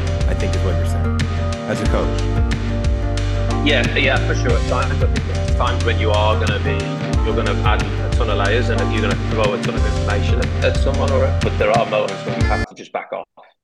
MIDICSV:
0, 0, Header, 1, 7, 480
1, 0, Start_track
1, 0, Tempo, 659341
1, 1348, Time_signature, 4, 2, 24, 8
1, 9204, End_track
2, 0, Start_track
2, 0, Title_t, "Ambient pad"
2, 0, Program_c, 0, 92
2, 0, Note_on_c, 0, 58, 80
2, 0, Note_on_c, 0, 77, 72
2, 0, Note_on_c, 0, 79, 78
2, 0, Note_on_c, 0, 87, 88
2, 1316, Note_off_c, 0, 79, 0
2, 1331, Note_off_c, 0, 87, 0
2, 1338, Note_on_c, 0, 79, 78
2, 1346, Note_on_c, 0, 86, 94
2, 3248, Note_off_c, 0, 86, 0
2, 3283, Note_on_c, 0, 87, 88
2, 5156, Note_off_c, 0, 77, 0
2, 5158, Note_off_c, 0, 58, 0
2, 5176, Note_off_c, 0, 87, 0
2, 5195, Note_on_c, 0, 77, 82
2, 5196, Note_on_c, 0, 58, 88
2, 5197, Note_on_c, 0, 86, 88
2, 7093, Note_off_c, 0, 86, 0
2, 7104, Note_on_c, 0, 87, 97
2, 9003, Note_off_c, 0, 58, 0
2, 9007, Note_off_c, 0, 87, 0
2, 9024, Note_on_c, 0, 58, 79
2, 9027, Note_on_c, 0, 86, 90
2, 9204, Note_off_c, 0, 58, 0
2, 9204, Note_off_c, 0, 77, 0
2, 9204, Note_off_c, 0, 79, 0
2, 9204, Note_off_c, 0, 86, 0
2, 9204, End_track
3, 0, Start_track
3, 0, Title_t, "Muted trumpet"
3, 0, Program_c, 1, 59
3, 9042, Note_on_c, 1, 65, 104
3, 9204, Note_off_c, 1, 65, 0
3, 9204, End_track
4, 0, Start_track
4, 0, Title_t, "Tine electric piano"
4, 0, Program_c, 2, 4
4, 0, Control_c, 2, 64, 127
4, 0, Note_on_c, 2, 51, 69
4, 0, Note_on_c, 2, 60, 73
4, 0, Note_on_c, 2, 67, 70
4, 0, Note_on_c, 2, 72, 88
4, 589, Note_off_c, 2, 60, 0
4, 598, Note_off_c, 2, 51, 0
4, 609, Note_off_c, 2, 67, 0
4, 618, Note_off_c, 2, 72, 0
4, 1320, Note_on_c, 2, 58, 93
4, 1343, Note_on_c, 2, 62, 89
4, 1356, Control_c, 2, 64, 0
4, 1361, Note_on_c, 2, 65, 85
4, 1381, Note_on_c, 2, 69, 108
4, 1469, Control_c, 2, 64, 127
4, 2510, Note_off_c, 2, 58, 0
4, 2521, Note_off_c, 2, 62, 0
4, 2530, Note_off_c, 2, 65, 0
4, 2540, Note_off_c, 2, 69, 0
4, 2540, Note_on_c, 2, 58, 98
4, 2549, Note_on_c, 2, 62, 85
4, 2558, Note_on_c, 2, 65, 89
4, 2566, Note_on_c, 2, 67, 108
4, 2651, Note_off_c, 2, 58, 0
4, 2656, Note_off_c, 2, 62, 0
4, 2660, Note_off_c, 2, 65, 0
4, 2664, Note_off_c, 2, 67, 0
4, 3252, Note_on_c, 2, 60, 78
4, 3274, Note_on_c, 2, 51, 70
4, 3279, Control_c, 2, 64, 0
4, 3288, Note_on_c, 2, 67, 73
4, 3310, Note_on_c, 2, 72, 84
4, 3416, Control_c, 2, 64, 127
4, 4436, Note_off_c, 2, 60, 0
4, 4447, Note_off_c, 2, 51, 0
4, 4454, Note_off_c, 2, 67, 0
4, 4465, Note_off_c, 2, 72, 0
4, 4839, Note_on_c, 2, 60, 78
4, 4846, Note_on_c, 2, 51, 74
4, 4857, Note_on_c, 2, 67, 75
4, 4865, Note_on_c, 2, 70, 90
4, 5159, Note_off_c, 2, 60, 0
4, 5162, Note_on_c, 2, 58, 97
4, 5163, Note_off_c, 2, 51, 0
4, 5169, Note_off_c, 2, 67, 0
4, 5172, Note_off_c, 2, 70, 0
4, 5181, Note_on_c, 2, 62, 83
4, 5197, Control_c, 2, 64, 0
4, 5203, Note_on_c, 2, 65, 91
4, 5222, Note_on_c, 2, 69, 108
4, 5334, Control_c, 2, 64, 127
4, 6351, Note_off_c, 2, 58, 0
4, 6361, Note_off_c, 2, 62, 0
4, 6371, Note_off_c, 2, 65, 0
4, 6375, Note_on_c, 2, 58, 103
4, 6381, Note_off_c, 2, 69, 0
4, 6387, Note_on_c, 2, 62, 88
4, 6395, Note_on_c, 2, 65, 89
4, 6407, Note_on_c, 2, 67, 109
4, 6489, Note_off_c, 2, 58, 0
4, 6495, Note_off_c, 2, 62, 0
4, 6499, Note_off_c, 2, 65, 0
4, 6505, Note_off_c, 2, 67, 0
4, 7082, Note_on_c, 2, 60, 83
4, 7101, Note_on_c, 2, 51, 70
4, 7118, Control_c, 2, 64, 0
4, 7122, Note_on_c, 2, 67, 76
4, 7138, Note_on_c, 2, 72, 89
4, 7226, Control_c, 2, 64, 127
4, 8271, Note_off_c, 2, 60, 0
4, 8281, Note_off_c, 2, 51, 0
4, 8291, Note_off_c, 2, 67, 0
4, 8299, Note_off_c, 2, 72, 0
4, 9004, Note_on_c, 2, 58, 99
4, 9021, Note_on_c, 2, 62, 82
4, 9038, Control_c, 2, 64, 0
4, 9041, Note_on_c, 2, 65, 85
4, 9062, Note_on_c, 2, 69, 105
4, 9183, Control_c, 2, 64, 127
4, 9204, Note_off_c, 2, 58, 0
4, 9204, Note_off_c, 2, 62, 0
4, 9204, Note_off_c, 2, 65, 0
4, 9204, Note_off_c, 2, 69, 0
4, 9204, End_track
5, 0, Start_track
5, 0, Title_t, "Nylon-string guitar"
5, 0, Program_c, 3, 24
5, 41, Note_on_c, 3, 55, 72
5, 271, Note_off_c, 3, 55, 0
5, 277, Note_on_c, 3, 62, 77
5, 508, Note_off_c, 3, 62, 0
5, 517, Note_on_c, 3, 55, 66
5, 617, Note_off_c, 3, 55, 0
5, 759, Note_on_c, 3, 58, 98
5, 858, Note_off_c, 3, 58, 0
5, 997, Note_on_c, 3, 55, 76
5, 1228, Note_off_c, 3, 55, 0
5, 1243, Note_on_c, 3, 62, 76
5, 1346, Note_off_c, 3, 62, 0
5, 1480, Note_on_c, 3, 55, 74
5, 1579, Note_off_c, 3, 55, 0
5, 1716, Note_on_c, 3, 58, 105
5, 1817, Note_off_c, 3, 58, 0
5, 1956, Note_on_c, 3, 55, 76
5, 2188, Note_off_c, 3, 55, 0
5, 2200, Note_on_c, 3, 62, 75
5, 2430, Note_off_c, 3, 62, 0
5, 2440, Note_on_c, 3, 55, 75
5, 2539, Note_off_c, 3, 55, 0
5, 2683, Note_on_c, 3, 58, 96
5, 2780, Note_off_c, 3, 58, 0
5, 2922, Note_on_c, 3, 55, 76
5, 3151, Note_off_c, 3, 55, 0
5, 3164, Note_on_c, 3, 62, 70
5, 3266, Note_off_c, 3, 62, 0
5, 3404, Note_on_c, 3, 55, 83
5, 3501, Note_off_c, 3, 55, 0
5, 3643, Note_on_c, 3, 58, 102
5, 3741, Note_off_c, 3, 58, 0
5, 3881, Note_on_c, 3, 55, 78
5, 4110, Note_off_c, 3, 55, 0
5, 4121, Note_on_c, 3, 62, 82
5, 4350, Note_off_c, 3, 62, 0
5, 4366, Note_on_c, 3, 55, 72
5, 4462, Note_off_c, 3, 55, 0
5, 4605, Note_on_c, 3, 58, 97
5, 4701, Note_off_c, 3, 58, 0
5, 4845, Note_on_c, 3, 55, 74
5, 5072, Note_off_c, 3, 55, 0
5, 5082, Note_on_c, 3, 62, 73
5, 5185, Note_off_c, 3, 62, 0
5, 5322, Note_on_c, 3, 55, 81
5, 5420, Note_off_c, 3, 55, 0
5, 5565, Note_on_c, 3, 58, 105
5, 5661, Note_off_c, 3, 58, 0
5, 5807, Note_on_c, 3, 55, 72
5, 6033, Note_off_c, 3, 55, 0
5, 6049, Note_on_c, 3, 62, 76
5, 6274, Note_off_c, 3, 62, 0
5, 6287, Note_on_c, 3, 55, 78
5, 6382, Note_off_c, 3, 55, 0
5, 6524, Note_on_c, 3, 58, 97
5, 6621, Note_off_c, 3, 58, 0
5, 6765, Note_on_c, 3, 55, 80
5, 6992, Note_off_c, 3, 55, 0
5, 7005, Note_on_c, 3, 62, 73
5, 7106, Note_off_c, 3, 62, 0
5, 7246, Note_on_c, 3, 55, 78
5, 7342, Note_off_c, 3, 55, 0
5, 7488, Note_on_c, 3, 58, 103
5, 7583, Note_off_c, 3, 58, 0
5, 7731, Note_on_c, 3, 55, 76
5, 7955, Note_off_c, 3, 55, 0
5, 7967, Note_on_c, 3, 62, 73
5, 8194, Note_off_c, 3, 62, 0
5, 8202, Note_on_c, 3, 55, 70
5, 8300, Note_off_c, 3, 55, 0
5, 8446, Note_on_c, 3, 58, 95
5, 8542, Note_off_c, 3, 58, 0
5, 8689, Note_on_c, 3, 55, 75
5, 8914, Note_off_c, 3, 55, 0
5, 8930, Note_on_c, 3, 62, 71
5, 9029, Note_off_c, 3, 62, 0
5, 9173, Note_on_c, 3, 55, 80
5, 9204, Note_off_c, 3, 55, 0
5, 9204, End_track
6, 0, Start_track
6, 0, Title_t, "Fingered electric bass"
6, 0, Program_c, 4, 33
6, 0, Note_on_c, 4, 29, 95
6, 129, Note_off_c, 4, 29, 0
6, 149, Note_on_c, 4, 29, 84
6, 1089, Note_off_c, 4, 29, 0
6, 1349, Note_on_c, 4, 31, 93
6, 2050, Note_off_c, 4, 31, 0
6, 2072, Note_on_c, 4, 31, 82
6, 3011, Note_off_c, 4, 31, 0
6, 3026, Note_on_c, 4, 33, 99
6, 3243, Note_off_c, 4, 33, 0
6, 3273, Note_on_c, 4, 29, 92
6, 3971, Note_off_c, 4, 29, 0
6, 3991, Note_on_c, 4, 29, 86
6, 4930, Note_off_c, 4, 29, 0
6, 5193, Note_on_c, 4, 31, 103
6, 5891, Note_off_c, 4, 31, 0
6, 5912, Note_on_c, 4, 31, 88
6, 6851, Note_off_c, 4, 31, 0
6, 7112, Note_on_c, 4, 29, 103
6, 7811, Note_off_c, 4, 29, 0
6, 7831, Note_on_c, 4, 29, 94
6, 8306, Note_off_c, 4, 29, 0
6, 8310, Note_on_c, 4, 29, 88
6, 8432, Note_off_c, 4, 29, 0
6, 9030, Note_on_c, 4, 31, 91
6, 9204, Note_off_c, 4, 31, 0
6, 9204, End_track
7, 0, Start_track
7, 0, Title_t, "Drums"
7, 51, Note_on_c, 9, 51, 42
7, 124, Note_off_c, 9, 51, 0
7, 148, Note_on_c, 9, 36, 93
7, 152, Note_on_c, 9, 51, 68
7, 221, Note_off_c, 9, 36, 0
7, 225, Note_off_c, 9, 51, 0
7, 292, Note_on_c, 9, 51, 44
7, 365, Note_off_c, 9, 51, 0
7, 388, Note_on_c, 9, 51, 88
7, 461, Note_off_c, 9, 51, 0
7, 870, Note_on_c, 9, 51, 88
7, 878, Note_on_c, 9, 38, 116
7, 942, Note_off_c, 9, 51, 0
7, 951, Note_off_c, 9, 38, 0
7, 1110, Note_on_c, 9, 51, 64
7, 1183, Note_off_c, 9, 51, 0
7, 1262, Note_on_c, 9, 38, 35
7, 1335, Note_off_c, 9, 38, 0
7, 1348, Note_on_c, 9, 36, 111
7, 1350, Note_on_c, 9, 51, 94
7, 1421, Note_off_c, 9, 36, 0
7, 1423, Note_off_c, 9, 51, 0
7, 1591, Note_on_c, 9, 51, 67
7, 1664, Note_off_c, 9, 51, 0
7, 1728, Note_on_c, 9, 36, 100
7, 1801, Note_off_c, 9, 36, 0
7, 1829, Note_on_c, 9, 51, 78
7, 1838, Note_on_c, 9, 38, 107
7, 1902, Note_off_c, 9, 51, 0
7, 1911, Note_off_c, 9, 38, 0
7, 2070, Note_on_c, 9, 36, 100
7, 2071, Note_on_c, 9, 51, 64
7, 2143, Note_off_c, 9, 36, 0
7, 2143, Note_off_c, 9, 51, 0
7, 2311, Note_on_c, 9, 51, 86
7, 2383, Note_off_c, 9, 51, 0
7, 2552, Note_on_c, 9, 51, 65
7, 2625, Note_off_c, 9, 51, 0
7, 2690, Note_on_c, 9, 51, 42
7, 2763, Note_off_c, 9, 51, 0
7, 2794, Note_on_c, 9, 51, 89
7, 2803, Note_on_c, 9, 38, 118
7, 2867, Note_off_c, 9, 51, 0
7, 2875, Note_off_c, 9, 38, 0
7, 2940, Note_on_c, 9, 38, 54
7, 3013, Note_off_c, 9, 38, 0
7, 3032, Note_on_c, 9, 51, 68
7, 3104, Note_off_c, 9, 51, 0
7, 3271, Note_on_c, 9, 36, 116
7, 3271, Note_on_c, 9, 46, 83
7, 3344, Note_off_c, 9, 36, 0
7, 3344, Note_off_c, 9, 46, 0
7, 3412, Note_on_c, 9, 51, 42
7, 3485, Note_off_c, 9, 51, 0
7, 3512, Note_on_c, 9, 51, 66
7, 3584, Note_off_c, 9, 51, 0
7, 3652, Note_on_c, 9, 36, 100
7, 3725, Note_off_c, 9, 36, 0
7, 3756, Note_on_c, 9, 51, 84
7, 3765, Note_on_c, 9, 38, 105
7, 3829, Note_off_c, 9, 51, 0
7, 3837, Note_off_c, 9, 38, 0
7, 3894, Note_on_c, 9, 51, 43
7, 3966, Note_off_c, 9, 51, 0
7, 3990, Note_on_c, 9, 36, 97
7, 3990, Note_on_c, 9, 51, 70
7, 4063, Note_off_c, 9, 36, 0
7, 4063, Note_off_c, 9, 51, 0
7, 4129, Note_on_c, 9, 51, 43
7, 4202, Note_off_c, 9, 51, 0
7, 4225, Note_on_c, 9, 51, 90
7, 4298, Note_off_c, 9, 51, 0
7, 4470, Note_on_c, 9, 51, 70
7, 4543, Note_off_c, 9, 51, 0
7, 4710, Note_on_c, 9, 51, 86
7, 4718, Note_on_c, 9, 38, 117
7, 4782, Note_off_c, 9, 51, 0
7, 4791, Note_off_c, 9, 38, 0
7, 4949, Note_on_c, 9, 51, 65
7, 5022, Note_off_c, 9, 51, 0
7, 5102, Note_on_c, 9, 38, 38
7, 5175, Note_off_c, 9, 38, 0
7, 5193, Note_on_c, 9, 36, 110
7, 5193, Note_on_c, 9, 51, 93
7, 5266, Note_off_c, 9, 36, 0
7, 5266, Note_off_c, 9, 51, 0
7, 5433, Note_on_c, 9, 51, 65
7, 5506, Note_off_c, 9, 51, 0
7, 5573, Note_on_c, 9, 36, 99
7, 5646, Note_off_c, 9, 36, 0
7, 5675, Note_on_c, 9, 51, 84
7, 5684, Note_on_c, 9, 38, 103
7, 5748, Note_off_c, 9, 51, 0
7, 5757, Note_off_c, 9, 38, 0
7, 5912, Note_on_c, 9, 36, 98
7, 5915, Note_on_c, 9, 51, 72
7, 5984, Note_off_c, 9, 36, 0
7, 5987, Note_off_c, 9, 51, 0
7, 6154, Note_on_c, 9, 51, 87
7, 6227, Note_off_c, 9, 51, 0
7, 6395, Note_on_c, 9, 51, 66
7, 6467, Note_off_c, 9, 51, 0
7, 6535, Note_on_c, 9, 51, 41
7, 6607, Note_off_c, 9, 51, 0
7, 6631, Note_on_c, 9, 51, 87
7, 6640, Note_on_c, 9, 38, 117
7, 6704, Note_off_c, 9, 51, 0
7, 6712, Note_off_c, 9, 38, 0
7, 6780, Note_on_c, 9, 38, 50
7, 6853, Note_off_c, 9, 38, 0
7, 6871, Note_on_c, 9, 51, 80
7, 6880, Note_on_c, 9, 38, 101
7, 6944, Note_off_c, 9, 51, 0
7, 6952, Note_off_c, 9, 38, 0
7, 7013, Note_on_c, 9, 51, 73
7, 7022, Note_on_c, 9, 38, 102
7, 7086, Note_off_c, 9, 51, 0
7, 7095, Note_off_c, 9, 38, 0
7, 7112, Note_on_c, 9, 36, 117
7, 7114, Note_on_c, 9, 46, 82
7, 7185, Note_off_c, 9, 36, 0
7, 7187, Note_off_c, 9, 46, 0
7, 7253, Note_on_c, 9, 51, 40
7, 7326, Note_off_c, 9, 51, 0
7, 7353, Note_on_c, 9, 51, 67
7, 7426, Note_off_c, 9, 51, 0
7, 7491, Note_on_c, 9, 36, 97
7, 7563, Note_off_c, 9, 36, 0
7, 7588, Note_on_c, 9, 51, 80
7, 7597, Note_on_c, 9, 38, 106
7, 7661, Note_off_c, 9, 51, 0
7, 7670, Note_off_c, 9, 38, 0
7, 7731, Note_on_c, 9, 51, 43
7, 7804, Note_off_c, 9, 51, 0
7, 7824, Note_on_c, 9, 51, 68
7, 7829, Note_on_c, 9, 36, 97
7, 7897, Note_off_c, 9, 51, 0
7, 7902, Note_off_c, 9, 36, 0
7, 7965, Note_on_c, 9, 51, 44
7, 8038, Note_off_c, 9, 51, 0
7, 8065, Note_on_c, 9, 51, 83
7, 8138, Note_off_c, 9, 51, 0
7, 8309, Note_on_c, 9, 51, 79
7, 8318, Note_on_c, 9, 38, 101
7, 8382, Note_off_c, 9, 51, 0
7, 8391, Note_off_c, 9, 38, 0
7, 8548, Note_on_c, 9, 51, 91
7, 8556, Note_on_c, 9, 38, 122
7, 8620, Note_off_c, 9, 51, 0
7, 8629, Note_off_c, 9, 38, 0
7, 8797, Note_on_c, 9, 51, 67
7, 8870, Note_off_c, 9, 51, 0
7, 8942, Note_on_c, 9, 38, 38
7, 9015, Note_off_c, 9, 38, 0
7, 9031, Note_on_c, 9, 36, 111
7, 9032, Note_on_c, 9, 51, 91
7, 9104, Note_off_c, 9, 36, 0
7, 9105, Note_off_c, 9, 51, 0
7, 9204, End_track
0, 0, End_of_file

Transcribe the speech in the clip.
I think is what you're saying as a coach. Yeah, yeah, for sure. At times, I think there's times when you are going to be, you're going to add a ton of layers and you're going to throw a ton of information at, at someone, or but there are moments when you have to just back off.